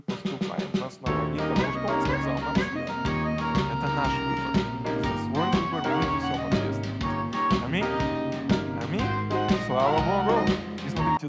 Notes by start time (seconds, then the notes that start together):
0.08 snare
0.25 snare
0.41 snare
0.58 snare
0.74 snare
1.06 D#2 A#2 A3 C4 C#4 D4 D#4 F#4 G4 A4 C#5, kick, ride
1.38 D#2 A#2 A#3 C#4 D#4 G4 A#4 D#5, snare, ride
1.56 C2 D#2 C3 C#5, kick, snare, ride
1.76 D#5
1.87 D#2 C3 A#3 C#4 D#4 G4 C#5, snare, ride
1.93 A#4
2.05 C#2 D#2 C#3 C#5, kick, snare, ride
2.25 D#5
2.37 D#2 C#3, snare, ride
2.42 A#4
2.55 D#2 F2 C3 C#5, kick, snare, ride
2.76 D#5
2.87 D#2 C3 A#4, snare, ride
3.05 D#2 A#2 D#4 G4 C#5 D#5, kick, snare, ride
3.26 D#5
3.36 D#2 A#2 C#4 D#4 G4 C#5, snare, ride
3.41 A#4
3.55 C#2 D#2 C3, kick, snare, ride
3.59 A#4
3.85 D#2 C3 A#3 D#4 G4 A#4, snare, ride
4.04 C2 D#2 C#3, kick, snare, ride
4.36 D#2 C#3, snare, ride
4.54 A#1 D#2 C3, kick, snare, ride
4.84 D#2 C3 A#3 C#4 D#4 G4 A#4, snare, ride
5.03 G1 D#2 A#2 A#3 D#4 G4 A#4, kick, snare, ride
5.35 D#2 A#2 C4 D#4 G4 C5, snare, ride
5.39 F#5
5.52 F1 D#2 C3 C#5, kick, snare, ride
5.72 F#5
5.84 D#2 C3 A#3 C#4 D#4 G4 A#4 C#5, snare, ride
5.90 F#5
6.02 D#1 D#2 C#3 C#5, kick, snare, ride
6.23 F#5
6.34 D#2 C#3, snare, ride
6.39 D#5
6.51 G#1 D#2 C3 A#3 C#4 D#4 G4 C#5, kick, snare, ride
6.83 D#2 C3, snare, ride
7.01 G1 D#2 A#2 C#4 D#4 G4 C#5, kick, ride
7.32 D#2 A#2 C#4 D#4 G4 C#5, snare, ride
7.50 D#1 D#2 C3, kick, snare, ride
7.81 D#2 C3 A#3 C#4 D#4 G4 A#4 D#5, snare, ride
8.00 F1 D#2 C#3, kick, snare, ride
8.32 D#2 C#3, snare, ride
8.49 G1 D#2 C3 A#3 C#4 D#4 G4 A#4, kick, snare, ride
8.81 D#2 C3, snare, ride
8.99 G#1 G#2 D#3 C4 F#4 G#4 C5, kick, snare, ride
9.30 G#2 D#3 G#3 C4 D#4 F#4 G#4 C5, snare, ride
9.36 F#5
9.48 A#1 G#2 F3, kick, snare, ride
9.53 D#5
9.69 F#5
9.80 G#2 F3 A#3 F#4 G#4 A#4, snare, ride
9.86 F#5
9.98 C2 G#2 F#3 D#5, kick, ride
10.18 F#5
10.28 G#2 F#3 G#3 C4 D#4 F#4 G#4, snare, ride
10.35 D#5
10.47 F2 G#2 F3, kick, snare, ride
10.78 G#2 F3, snare, ride
10.96 D#2 A#2 C#4 D#4 G4 C#5, kick, ride
11.00 A#5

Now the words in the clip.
поступаем на основании того, что Он сказал нам сделать. Это наш выбор. И за свой выбор мы несем ответственность. Аминь. Аминь. Слава Богу! И смотрите,